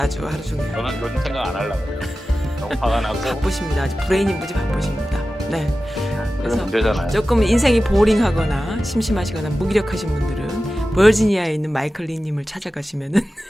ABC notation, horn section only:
X:1
M:4/4
L:1/16
Q:1/4=106
K:Dm
V:1 name="Horn section"
z16 | [F,F]2 [G,G]2 [A,A]2 [Cc]2 [Dd]3 z4 z | z16 | z16 |
z16 |]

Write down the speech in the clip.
아 주 하루 종일. 저는 거예요. 요즘 생각 안 하려고 그래요. 너무 화가 나고 바쁘십니다. 아주 브레인이 무지 바쁘십니다. 네. 그런 그래서 문제잖아요. 조금 인생이 보링하거나 심심하시거나 무기력하신 분들은 버지니아에 있는 마이클 리님을 찾아가시면은